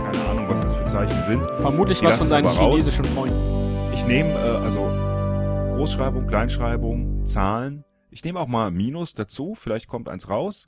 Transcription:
Already playing: analog synth pad C3 A3, synth keys C4 E4 A4 C5, analog synth lead C5
0.13 snare
0.26 analog synth bass A1
0.38 analog synth lead D5
0.50 analog synth bass A2, mid tom
0.62 analog synth bass A1, kick
0.86 analog synth bass A1, analog synth lead E5, mid tom
0.98 analog synth bass A1
1.10 analog synth bass C2, analog synth lead E5, snare
1.35 analog synth bass E2, analog synth lead D5
1.59 analog synth bass B1, analog synth pad D3 F#3, synth keys B3 D4 F#4 B4
1.83 analog synth bass B1
2.07 snare
2.19 analog synth bass B1
2.44 analog synth bass B2, mid tom
2.56 analog synth bass B1, kick
2.80 analog synth bass B1, kick, mid tom
2.92 analog synth bass B1
3.04 analog synth bass D2, synth keys B3 D4 F#4 B4, snare
3.26 analog synth bass G1, analog synth pad G3 G4 B4 D5, synth keys B3 D4 G4 B4, analog synth lead D5, kick, crash

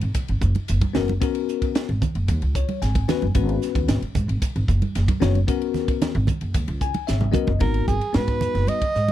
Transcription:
0.01 upright bass G#1, ride
0.14 muted upright bass stroke, kick, hi-hat pedal, ride
0.28 upright bass G#1, ride
0.41 upright bass F#1, kick, hi-hat pedal
0.55 ride, high conga
0.68 upright bass F#1, hi-hat pedal, ride
0.81 kick, ride, high conga
0.93 upright bass F#1, tine electric piano B3 C#4 F#4 A#4, snare, hi-hat pedal, low conga
1.08 ride, high conga
1.21 tine electric piano B3 C#4 F#4 A#4, kick, hi-hat pedal, ride
1.35 ride
1.49 hi-hat pedal
1.62 kick, ride
1.75 snare, hi-hat pedal, ride
1.89 upright bass G#1, ride
2.02 kick, hi-hat pedal, low conga
2.15 upright bass F#1, ride
2.28 upright bass D#2, kick, hi-hat pedal, ride
2.42 upright bass C#2, ride
2.55 tine electric piano C#5, kick, hi-hat pedal
2.69 ride, high conga
2.82 upright bass G#1, tine electric piano G#5, snare, hi-hat pedal, ride
2.95 kick, ride, high conga
3.08 tine electric piano B3 C#4 F#4 B4, snare, hi-hat pedal, low conga
3.22 upright bass F#1, ride, high conga
3.34 upright bass G#1, tine electric piano B3 C#4 F#4 B4, kick, hi-hat pedal, ride
3.49 ride
3.62 snare, hi-hat pedal
3.75 upright bass D#2, kick, ride
3.88 upright bass G#1, snare, hi-hat pedal, ride
4.02 muted upright bass stroke, ride
4.15 upright bass G#2, kick, hi-hat pedal, low conga
4.28 upright bass G#1, ride
4.42 muted upright bass stroke, kick, hi-hat pedal, ride
4.56 upright bass G#1, ride
4.68 upright bass F#1, kick, hi-hat pedal
4.82 ride, high conga
4.95 upright bass F#1, snare, hi-hat pedal, ride
5.08 kick, ride, high conga
5.20 upright bass F#1, tine electric piano B3 C#4 F#4 C#5, snare, hi-hat pedal, low conga
5.35 ride, high conga
5.47 tine electric piano B3 C#4 F#4 A#4, kick, hi-hat pedal, ride
5.62 ride
5.74 snare, hi-hat pedal, low conga
5.88 kick, ride
6.02 snare, hi-hat pedal, ride, low conga
6.15 upright bass G#1, ride
6.27 kick, hi-hat pedal, low conga
6.41 upright bass F#1, ride
6.54 upright bass D#2, kick, hi-hat pedal, ride
6.68 upright bass C#2, ride
6.81 tine electric piano G#5, kick, hi-hat pedal
6.94 ride, high conga
7.07 upright bass G#1, tine electric piano E5, snare, hi-hat pedal
7.21 mid tom, high conga
7.32 tine electric piano B3 C#4 F#4 A#4 D#5, kick, hi-hat pedal, high conga, low conga
7.47 upright bass F#1, kick, high conga
7.59 upright bass G#1, tine electric piano B3 D#4 F#4 A#4, soprano saxophone A#4, kick, ride
7.74 ride
7.88 upright bass G#1, soprano saxophone G#4, kick, hi-hat pedal, high conga
8.01 ride
8.13 upright bass G#2, tine electric piano B3 D#4 F#4 B4, soprano saxophone B4, snare, ride
8.27 kick, ride
8.41 hi-hat pedal, low conga
8.54 upright bass F#1, snare, ride
8.67 soprano saxophone D#5, ride, high conga
8.82 muted upright bass stroke, kick, ride
8.95 upright bass G#2, snare, hi-hat pedal
9.08 ride, high conga

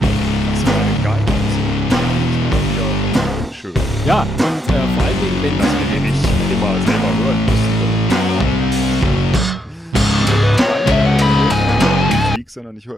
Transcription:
0.02 picked electric bass C#1, distorted electric guitar C#2 G#2 C#3, kick, open hi-hat
0.64 picked electric bass G#1, distorted electric guitar G#2 D#3 G#3, snare, open hi-hat
0.96 picked electric bass C#1, distorted electric guitar C#2 G#2
1.27 picked electric bass C#1, distorted electric guitar C#2 G#2 C#3, kick, open hi-hat
1.89 picked electric bass E1, distorted electric guitar E2 B2 E3, snare, open hi-hat
2.51 picked electric bass G1, distorted electric guitar G2 D3 G3, kick, open hi-hat
3.13 picked electric bass C#1, distorted electric guitar C#2 G#2, snare, open hi-hat
3.76 picked electric bass C#1, distorted electric guitar C#2 G#2, kick, open hi-hat
4.06 picked electric bass C#1, distorted electric guitar C#2 G#2
4.38 snare, open hi-hat
4.67 picked electric bass B1, distorted electric guitar B2 F#3 B3, kick
4.99 picked electric bass F#1, distorted electric guitar F#2 C#3 F#3, kick, open hi-hat
5.61 picked electric bass C#2, distorted electric guitar C#3 G#3 C#4, snare, open hi-hat
5.92 picked electric bass F#1, distorted electric guitar F#2 C#3
6.24 picked electric bass F#1, distorted electric guitar F#2 C#3 F#3, kick, open hi-hat
6.84 picked electric bass A1, distorted electric guitar A2 E3 A3, snare, open hi-hat
7.47 picked electric bass A1, distorted electric guitar A2 E3 A3, kick, open hi-hat
8.08 picked electric bass F#2, distorted electric guitar F#3 C#4 F#4, snare, open hi-hat
8.39 picked electric bass C2, distorted electric guitar C3 G3 C4, kick
8.72 open hi-hat
9.01 picked electric bass F#1, distorted electric guitar F#2 C#3 F#3, kick
9.34 kick, crash
9.95 picked electric bass C#1, distorted electric guitar C#2 G#2 C#3, kick, crash
10.24 picked electric bass C#1, distorted electric guitar C#2 G#2, ride
10.29 lead electric guitar G#4
10.43 lead electric guitar B4
10.57 lead electric guitar C#5, snare, ride
10.86 picked electric bass C#2, distorted electric guitar C#3 G#3 C#4, kick, ride
10.92 lead electric guitar E5
11.06 lead electric guitar F#5
11.18 lead electric guitar B5, ride
11.48 picked electric bass C#1, distorted electric guitar C#2 G#2, ride
11.52 lead electric guitar G#5
11.67 snare
11.79 picked electric bass F#1, distorted electric guitar F#2 C#3 F#3, snare, ride
12.10 picked electric bass C#1, distorted electric guitar C#2 G#2, ride

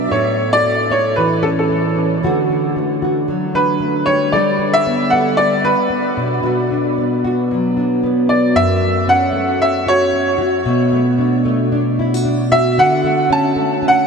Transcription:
Already playing: nylon-string guitar B2 F#3 B3 D4 F#4
0.11 nylon-string guitar A2 A4, upright piano C#5
0.53 upright piano D5
0.63 nylon-string guitar A3
0.90 nylon-string guitar A4, upright piano C#5
1.16 nylon-string guitar E3, upright piano B4
1.43 nylon-string guitar C#4, upright piano A4
1.59 upright piano A4
1.70 nylon-string guitar A3
1.95 nylon-string guitar C#4
2.23 nylon-string guitar D3 F#4
2.50 nylon-string guitar D4
2.76 nylon-string guitar A3
3.02 nylon-string guitar F#4
3.28 nylon-string guitar F#3
3.54 nylon-string guitar D4, upright piano B4
3.80 nylon-string guitar A3
4.06 nylon-string guitar G3, upright piano C#5
4.32 nylon-string guitar G3 A4, upright piano D5
4.59 nylon-string guitar D4
4.73 upright piano E5
4.86 nylon-string guitar B3
5.10 nylon-string guitar A4, upright piano F#5
5.37 nylon-string guitar B3, upright piano D5
5.64 nylon-string guitar D4, upright piano B4
5.90 nylon-string guitar B3
6.17 nylon-string guitar B2
6.43 nylon-string guitar B2 F#4
6.71 nylon-string guitar D4
6.98 nylon-string guitar B3
7.24 nylon-string guitar F#4
7.51 nylon-string guitar F#3
7.77 nylon-string guitar D4
8.03 nylon-string guitar B3
8.29 nylon-string guitar D4, upright piano D5
8.55 nylon-string guitar F#2, upright piano E5
8.82 nylon-string guitar A3
9.07 nylon-string guitar C#4, upright piano F#5
9.33 nylon-string guitar A3
9.60 nylon-string guitar C#4, upright piano E5
9.86 nylon-string guitar F#4, upright piano C#5
10.14 nylon-string guitar C#4
10.38 nylon-string guitar F#4
10.65 nylon-string guitar B2
10.92 nylon-string guitar A3
11.18 nylon-string guitar D4
11.45 nylon-string guitar A3
11.72 nylon-string guitar D4
11.99 nylon-string guitar E4
12.14 nylon-string guitar F#4
12.25 nylon-string guitar D4
12.52 nylon-string guitar F#4, upright piano E5
12.77 nylon-string guitar D3, upright piano F#5
13.04 nylon-string guitar A3
13.30 nylon-string guitar C#4, upright piano A5
13.56 nylon-string guitar A3
13.82 nylon-string guitar C#4
13.88 upright piano F#5

